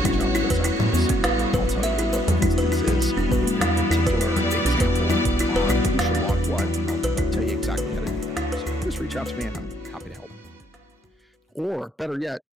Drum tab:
HH |oo-oo--ooo-ooo-o|oo-oo--ooo-ooo-o|oo-oo--ooo-ooo-o|oo-oo--ooo-ooo-o|
SH |xxxxxxxxxxxxxxxx|xxxxxxxxxxxxxxxx|xxxxxxxxxxxxxxxx|xxxxxxxxxxxxxxxx|
SD |--------o-------|--------o-------|--------o-------|--------o-------|
CG |O----O----O----O|---O----O----O--|--O----O----O---|-O----O----O----|
BD |o--o---o--o-----|o-----o----o----|o--o---o--o-----|o-----o----o----|

HH |oo-oo--ooo-ooo-o|
SH |xxxxxxxxxxxxxxxx|
SD |--------o-------|
CG |O----O----O----O|
BD |o--o---o--o-----|